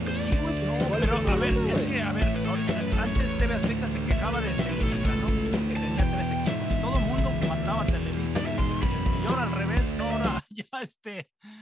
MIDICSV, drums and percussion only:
0, 0, Header, 1, 2, 480
1, 0, Start_track
1, 0, Tempo, 472813
1, 322, Time_signature, 4, 2, 24, 8
1, 10560, End_track
2, 0, Start_track
2, 0, Title_t, "Drums"
2, 90, Note_on_c, 9, 51, 61
2, 191, Note_off_c, 9, 51, 0
2, 327, Note_on_c, 9, 36, 108
2, 328, Note_on_c, 9, 51, 94
2, 429, Note_off_c, 9, 36, 0
2, 429, Note_off_c, 9, 51, 0
2, 575, Note_on_c, 9, 51, 71
2, 677, Note_off_c, 9, 51, 0
2, 808, Note_on_c, 9, 51, 94
2, 819, Note_on_c, 9, 38, 106
2, 910, Note_off_c, 9, 51, 0
2, 921, Note_off_c, 9, 38, 0
2, 1051, Note_on_c, 9, 36, 82
2, 1054, Note_on_c, 9, 51, 65
2, 1153, Note_off_c, 9, 36, 0
2, 1156, Note_off_c, 9, 51, 0
2, 1181, Note_on_c, 9, 38, 31
2, 1282, Note_off_c, 9, 38, 0
2, 1288, Note_on_c, 9, 51, 81
2, 1292, Note_on_c, 9, 36, 88
2, 1390, Note_off_c, 9, 51, 0
2, 1393, Note_off_c, 9, 36, 0
2, 1525, Note_on_c, 9, 51, 65
2, 1530, Note_on_c, 9, 36, 78
2, 1627, Note_off_c, 9, 51, 0
2, 1632, Note_off_c, 9, 36, 0
2, 1774, Note_on_c, 9, 51, 89
2, 1785, Note_on_c, 9, 38, 107
2, 1875, Note_off_c, 9, 51, 0
2, 1886, Note_off_c, 9, 38, 0
2, 2002, Note_on_c, 9, 51, 64
2, 2104, Note_off_c, 9, 51, 0
2, 2252, Note_on_c, 9, 51, 81
2, 2253, Note_on_c, 9, 36, 110
2, 2354, Note_off_c, 9, 36, 0
2, 2354, Note_off_c, 9, 51, 0
2, 2480, Note_on_c, 9, 51, 68
2, 2582, Note_off_c, 9, 51, 0
2, 2719, Note_on_c, 9, 51, 88
2, 2730, Note_on_c, 9, 38, 117
2, 2820, Note_off_c, 9, 51, 0
2, 2832, Note_off_c, 9, 38, 0
2, 2957, Note_on_c, 9, 51, 62
2, 2968, Note_on_c, 9, 36, 78
2, 3059, Note_off_c, 9, 51, 0
2, 3069, Note_off_c, 9, 36, 0
2, 3198, Note_on_c, 9, 51, 86
2, 3207, Note_on_c, 9, 36, 86
2, 3299, Note_off_c, 9, 51, 0
2, 3309, Note_off_c, 9, 36, 0
2, 3442, Note_on_c, 9, 51, 66
2, 3448, Note_on_c, 9, 36, 83
2, 3544, Note_off_c, 9, 51, 0
2, 3550, Note_off_c, 9, 36, 0
2, 3684, Note_on_c, 9, 51, 93
2, 3696, Note_on_c, 9, 38, 113
2, 3786, Note_off_c, 9, 51, 0
2, 3797, Note_off_c, 9, 38, 0
2, 3925, Note_on_c, 9, 51, 66
2, 4026, Note_off_c, 9, 51, 0
2, 4169, Note_on_c, 9, 36, 106
2, 4169, Note_on_c, 9, 51, 91
2, 4270, Note_off_c, 9, 36, 0
2, 4270, Note_off_c, 9, 51, 0
2, 4409, Note_on_c, 9, 51, 76
2, 4511, Note_off_c, 9, 51, 0
2, 4650, Note_on_c, 9, 51, 94
2, 4661, Note_on_c, 9, 38, 107
2, 4751, Note_off_c, 9, 51, 0
2, 4763, Note_off_c, 9, 38, 0
2, 4877, Note_on_c, 9, 51, 63
2, 4884, Note_on_c, 9, 36, 81
2, 4978, Note_off_c, 9, 51, 0
2, 4986, Note_off_c, 9, 36, 0
2, 5019, Note_on_c, 9, 38, 32
2, 5120, Note_off_c, 9, 38, 0
2, 5124, Note_on_c, 9, 51, 92
2, 5125, Note_on_c, 9, 36, 86
2, 5226, Note_off_c, 9, 51, 0
2, 5227, Note_off_c, 9, 36, 0
2, 5357, Note_on_c, 9, 51, 67
2, 5365, Note_on_c, 9, 36, 82
2, 5459, Note_off_c, 9, 51, 0
2, 5467, Note_off_c, 9, 36, 0
2, 5609, Note_on_c, 9, 51, 92
2, 5621, Note_on_c, 9, 38, 117
2, 5711, Note_off_c, 9, 51, 0
2, 5722, Note_off_c, 9, 38, 0
2, 5855, Note_on_c, 9, 51, 67
2, 5957, Note_off_c, 9, 51, 0
2, 6079, Note_on_c, 9, 51, 92
2, 6087, Note_on_c, 9, 36, 112
2, 6180, Note_off_c, 9, 51, 0
2, 6189, Note_off_c, 9, 36, 0
2, 6321, Note_on_c, 9, 51, 70
2, 6423, Note_off_c, 9, 51, 0
2, 6558, Note_on_c, 9, 51, 91
2, 6569, Note_on_c, 9, 38, 110
2, 6660, Note_off_c, 9, 51, 0
2, 6671, Note_off_c, 9, 38, 0
2, 6810, Note_on_c, 9, 36, 77
2, 6812, Note_on_c, 9, 51, 63
2, 6911, Note_off_c, 9, 36, 0
2, 6914, Note_off_c, 9, 51, 0
2, 7051, Note_on_c, 9, 36, 81
2, 7054, Note_on_c, 9, 51, 84
2, 7153, Note_off_c, 9, 36, 0
2, 7156, Note_off_c, 9, 51, 0
2, 7291, Note_on_c, 9, 36, 86
2, 7295, Note_on_c, 9, 51, 68
2, 7393, Note_off_c, 9, 36, 0
2, 7396, Note_off_c, 9, 51, 0
2, 7534, Note_on_c, 9, 51, 98
2, 7545, Note_on_c, 9, 38, 109
2, 7636, Note_off_c, 9, 51, 0
2, 7647, Note_off_c, 9, 38, 0
2, 7770, Note_on_c, 9, 51, 64
2, 7872, Note_off_c, 9, 51, 0
2, 8003, Note_on_c, 9, 51, 98
2, 8005, Note_on_c, 9, 36, 107
2, 8105, Note_off_c, 9, 51, 0
2, 8107, Note_off_c, 9, 36, 0
2, 8254, Note_on_c, 9, 51, 72
2, 8356, Note_off_c, 9, 51, 0
2, 8478, Note_on_c, 9, 51, 98
2, 8490, Note_on_c, 9, 38, 112
2, 8580, Note_off_c, 9, 51, 0
2, 8591, Note_off_c, 9, 38, 0
2, 8722, Note_on_c, 9, 51, 63
2, 8724, Note_on_c, 9, 36, 82
2, 8824, Note_off_c, 9, 51, 0
2, 8825, Note_off_c, 9, 36, 0
2, 8959, Note_on_c, 9, 51, 97
2, 8963, Note_on_c, 9, 36, 84
2, 9060, Note_off_c, 9, 51, 0
2, 9064, Note_off_c, 9, 36, 0
2, 9193, Note_on_c, 9, 51, 68
2, 9199, Note_on_c, 9, 36, 87
2, 9294, Note_off_c, 9, 51, 0
2, 9301, Note_off_c, 9, 36, 0
2, 9425, Note_on_c, 9, 51, 102
2, 9436, Note_on_c, 9, 38, 111
2, 9526, Note_off_c, 9, 51, 0
2, 9538, Note_off_c, 9, 38, 0
2, 9677, Note_on_c, 9, 51, 61
2, 9779, Note_off_c, 9, 51, 0
2, 9914, Note_on_c, 9, 51, 95
2, 9919, Note_on_c, 9, 36, 108
2, 10015, Note_off_c, 9, 51, 0
2, 10020, Note_off_c, 9, 36, 0
2, 10159, Note_on_c, 9, 51, 74
2, 10261, Note_off_c, 9, 51, 0
2, 10392, Note_on_c, 9, 51, 90
2, 10404, Note_on_c, 9, 38, 119
2, 10494, Note_off_c, 9, 51, 0
2, 10505, Note_off_c, 9, 38, 0
2, 10560, End_track
0, 0, End_of_file